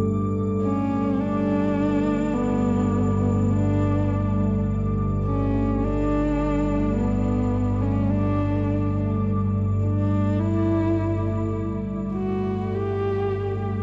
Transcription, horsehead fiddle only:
X:1
M:4/4
L:1/16
Q:1/4=52
K:none
V:1 name="Horsehead fiddle"
z2 ^C2 D4 B,3 B, D3 z | z2 ^C2 D4 B,3 C D3 z | z2 D2 E4 z2 ^F2 G4 |]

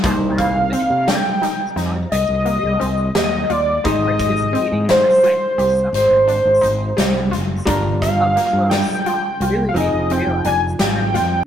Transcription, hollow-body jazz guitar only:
X:1
M:11/8
L:1/8
Q:1/4=86
K:Cm
V:1 name="Hollow-body jazz guitar"
[C,B,Ec]8- [C,B,Ec]3 | [A,EGc]8- [A,EGc]3 | [G,DFB]6 [F,CEA]4- [F,CEA] |]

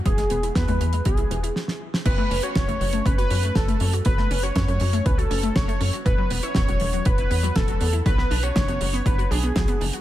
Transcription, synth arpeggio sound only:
X:1
M:4/4
L:1/16
Q:1/4=120
K:F#m
V:1 name="Synth arpeggio sound"
E, G, B, E B, G, E, G, B, E E, E z4 | F, A, C F C A, F, A, C F C A, F, A, C F | F, A, C F C A, F, A, C F C A, F, A, C F | E, F, B, E B, F, E, F, B, E B, F, E, F, B, E |
F, B, D F D B, F, B, D F D B, F, B, D F |]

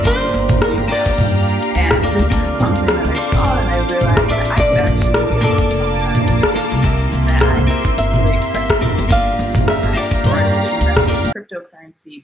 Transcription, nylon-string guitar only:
X:1
M:4/4
L:1/16
Q:"Swing 16ths" 1/4=106
K:Gdor
V:1 name="Nylon-string guitar"
c4 B2 d8 z2 | z12 z2 e2 | d4 B3/2 B/2 A8 z2 | z4 c4 e4 e4 |
f4 e2 d2 d6 z2 |]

